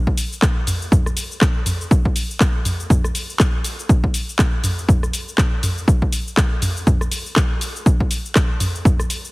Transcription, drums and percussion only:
0.07 kick
0.17 open hi-hat, shaker
0.33 shaker
0.42 kick, cross-stick, clap, shaker
0.67 mid tom, open hi-hat, shaker
0.82 shaker
0.92 kick, mid tom, shaker
1.06 cross-stick, shaker
1.17 open hi-hat, shaker
1.32 shaker
1.41 kick, cross-stick, clap, shaker
1.66 mid tom, open hi-hat, shaker
1.81 shaker
1.91 kick, shaker
2.05 kick
2.16 open hi-hat, shaker
2.31 shaker
2.41 kick, cross-stick, clap, shaker
2.65 mid tom, open hi-hat, shaker
2.80 shaker
2.90 kick, mid tom, shaker
3.04 cross-stick, shaker
3.15 open hi-hat, shaker
3.30 shaker
3.40 kick, cross-stick, clap, shaker
3.64 open hi-hat, shaker
3.79 shaker
3.89 kick, shaker
4.04 kick
4.14 open hi-hat, shaker
4.29 shaker
4.39 kick, cross-stick, clap, shaker
4.64 mid tom, open hi-hat, shaker
4.79 shaker
4.89 kick, mid tom, shaker
5.03 cross-stick, shaker
5.13 open hi-hat, shaker
5.28 shaker
5.38 kick, cross-stick, clap, shaker
5.63 mid tom, open hi-hat, shaker
5.78 shaker
5.88 kick, shaker
6.02 kick
6.12 open hi-hat, shaker
6.28 shaker
6.37 kick, cross-stick, clap, shaker
6.62 mid tom, open hi-hat, shaker
6.77 shaker
6.87 kick, mid tom, shaker
7.01 cross-stick, shaker
7.12 open hi-hat, shaker
7.26 shaker
7.36 kick, cross-stick, clap, shaker
7.61 open hi-hat, shaker
7.76 shaker
7.86 kick, shaker
8.00 kick
8.11 open hi-hat, shaker
8.26 shaker
8.36 kick, cross-stick, clap, shaker
8.60 mid tom, open hi-hat, shaker
8.75 shaker
8.85 kick, mid tom, shaker
8.99 cross-stick, shaker
9.10 open hi-hat, shaker
9.25 shaker

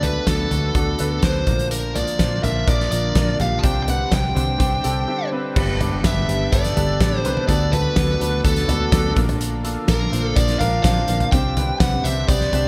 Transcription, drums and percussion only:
0.03 closed hi-hat, floor tom
0.27 kick, snare, closed hi-hat
0.51 closed hi-hat, floor tom
0.75 kick, closed hi-hat
0.99 closed hi-hat
1.22 kick, snare, closed hi-hat
1.47 kick, closed hi-hat, floor tom
1.59 closed hi-hat
1.71 closed hi-hat
1.96 closed hi-hat, floor tom
2.07 closed hi-hat
2.19 kick, snare, closed hi-hat
2.44 closed hi-hat, floor tom
2.68 kick, closed hi-hat
2.80 snare
2.92 closed hi-hat
3.15 kick, snare, closed hi-hat
3.40 closed hi-hat, floor tom
3.63 kick, closed hi-hat
3.88 closed hi-hat, floor tom
4.12 kick, snare, closed hi-hat
4.36 closed hi-hat, floor tom
4.60 kick, closed hi-hat
4.84 closed hi-hat
5.56 kick, crash
5.81 closed hi-hat, floor tom
6.04 kick, snare, closed hi-hat
6.29 closed hi-hat
6.53 kick, closed hi-hat
6.64 snare, closed hi-hat
6.77 closed hi-hat, floor tom
7.00 kick, snare, closed hi-hat
7.25 closed hi-hat
7.37 floor tom
7.49 kick, closed hi-hat
7.73 closed hi-hat, floor tom
7.96 kick, snare, closed hi-hat
8.21 closed hi-hat
8.45 kick, closed hi-hat
8.56 snare, closed hi-hat
8.69 closed hi-hat, floor tom
8.92 kick, snare, closed hi-hat
9.16 kick, closed hi-hat
9.29 closed hi-hat, floor tom
9.41 closed hi-hat
9.65 closed hi-hat
9.88 kick, snare, closed hi-hat
10.13 closed hi-hat
10.36 kick, closed hi-hat
10.48 snare, closed hi-hat
10.61 closed hi-hat, floor tom
10.84 kick, snare, closed hi-hat
11.08 closed hi-hat
11.20 closed hi-hat, floor tom
11.32 kick, closed hi-hat
11.57 closed hi-hat, floor tom
11.80 kick, snare, closed hi-hat
12.05 closed hi-hat
12.29 kick, closed hi-hat
12.41 snare
12.53 closed hi-hat, floor tom

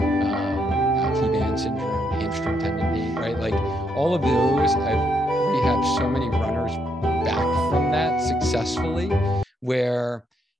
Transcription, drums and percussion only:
0.33 bombo rim
0.52 bombo low
0.68 bombo low
1.04 bombo rim, bombo low
1.22 bombo low
1.39 bombo low
1.93 bombo low
2.11 bombo low
2.46 bombo rim, bombo low
2.64 bombo low
2.82 bombo low
3.17 bombo rim
3.34 bombo low
3.52 bombo low
4.22 bombo low
4.57 bombo rim, bombo low
4.75 bombo low
4.92 bombo low
5.62 bombo low
5.97 bombo rim, bombo low
6.15 bombo low
6.32 bombo low
7.02 bombo low
7.37 bombo rim, bombo low
7.55 bombo low
7.72 bombo low
8.25 bombo low
8.42 bombo low
8.77 bombo rim, bombo low
8.94 bombo low
9.12 bombo low

